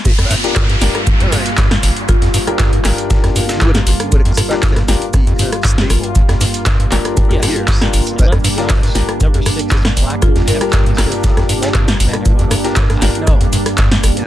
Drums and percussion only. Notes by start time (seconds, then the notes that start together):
0.05 kick, closed hi-hat, crash, shaker
0.19 cross-stick, closed hi-hat
0.31 open hi-hat, shaker
0.44 snare, closed hi-hat
0.56 kick, cross-stick, snare, clap, closed hi-hat, shaker
0.69 snare, closed hi-hat
0.82 snare, open hi-hat, shaker
0.95 cross-stick, closed hi-hat
1.07 kick, closed hi-hat, shaker
1.20 closed hi-hat
1.32 cross-stick, open hi-hat, shaker
1.46 closed hi-hat
1.57 kick, snare, clap, closed hi-hat, shaker
1.71 cross-stick, snare, closed hi-hat
1.83 open hi-hat, shaker
1.97 closed hi-hat
2.09 kick, cross-stick, closed hi-hat, shaker
2.22 snare, closed hi-hat
2.34 snare, open hi-hat, shaker
2.47 cross-stick, closed hi-hat
2.59 kick, snare, clap, closed hi-hat, shaker
2.73 closed hi-hat
2.85 cross-stick, snare, clap, open hi-hat, shaker
2.98 closed hi-hat
3.10 kick, snare, closed hi-hat, shaker
3.24 cross-stick, snare, closed hi-hat
3.36 open hi-hat, shaker
3.49 snare, closed hi-hat, shaker
3.61 kick, cross-stick, clap, closed hi-hat
3.75 snare, closed hi-hat, shaker
3.87 open hi-hat, shaker
4.00 cross-stick, closed hi-hat
4.12 kick, closed hi-hat, shaker
4.25 closed hi-hat
4.37 cross-stick, open hi-hat, shaker
4.51 snare, closed hi-hat
4.63 kick, snare, clap, closed hi-hat, shaker
4.76 cross-stick, snare, closed hi-hat
4.88 snare, open hi-hat, shaker
5.02 closed hi-hat
5.14 kick, cross-stick, closed hi-hat, shaker
5.27 closed hi-hat
5.39 open hi-hat, shaker
5.52 cross-stick, closed hi-hat
5.64 kick, snare, clap, closed hi-hat, shaker
5.78 snare, closed hi-hat
5.90 cross-stick, open hi-hat, shaker
6.03 closed hi-hat
6.15 kick, closed hi-hat, shaker
6.29 cross-stick, snare, closed hi-hat
6.41 snare, open hi-hat, shaker
6.54 closed hi-hat
6.66 kick, cross-stick, snare, clap, closed hi-hat, shaker
6.80 closed hi-hat
6.92 snare, clap, open hi-hat, shaker
7.05 cross-stick, closed hi-hat
7.17 kick, closed hi-hat, shaker
7.31 closed hi-hat
7.43 cross-stick, open hi-hat, shaker
7.56 closed hi-hat
7.68 kick, snare, clap, closed hi-hat, shaker
7.81 cross-stick, snare, closed hi-hat
7.93 open hi-hat, shaker
8.07 closed hi-hat
8.19 kick, closed hi-hat, shaker
8.32 cross-stick, closed hi-hat
8.44 open hi-hat, shaker
8.58 snare, closed hi-hat
8.70 kick, cross-stick, snare, clap, closed hi-hat, shaker
8.83 snare, closed hi-hat
8.95 snare, open hi-hat, shaker
9.09 cross-stick, closed hi-hat
9.21 kick, closed hi-hat, shaker
9.34 closed hi-hat
9.46 cross-stick, open hi-hat, shaker
9.59 closed hi-hat
9.71 kick, snare, clap, closed hi-hat, shaker
9.85 cross-stick, snare, closed hi-hat
9.97 open hi-hat, shaker
10.10 closed hi-hat
10.22 kick, cross-stick, closed hi-hat, shaker
10.36 snare, closed hi-hat
10.48 snare, open hi-hat, shaker
10.61 cross-stick, closed hi-hat
10.73 kick, snare, clap, closed hi-hat, shaker
10.86 closed hi-hat
10.98 cross-stick, snare, clap, open hi-hat, shaker
11.12 closed hi-hat
11.24 kick, snare, closed hi-hat, shaker
11.37 cross-stick, snare, closed hi-hat
11.49 open hi-hat, shaker
11.63 snare, closed hi-hat, shaker
11.74 kick, cross-stick, clap, closed hi-hat
11.88 snare, closed hi-hat, shaker
12.00 open hi-hat, shaker
12.13 cross-stick, closed hi-hat
12.26 kick, closed hi-hat, shaker
12.39 closed hi-hat
12.51 cross-stick, open hi-hat, shaker
12.64 snare, closed hi-hat
12.76 kick, snare, clap, closed hi-hat, shaker
12.90 cross-stick, snare, closed hi-hat
13.02 snare, open hi-hat, shaker
13.15 closed hi-hat
13.27 kick, cross-stick, closed hi-hat, shaker
13.41 closed hi-hat
13.53 open hi-hat, shaker
13.66 cross-stick, closed hi-hat
13.78 kick, snare, clap, closed hi-hat, shaker
13.91 snare, closed hi-hat
14.04 cross-stick, open hi-hat, shaker
14.17 closed hi-hat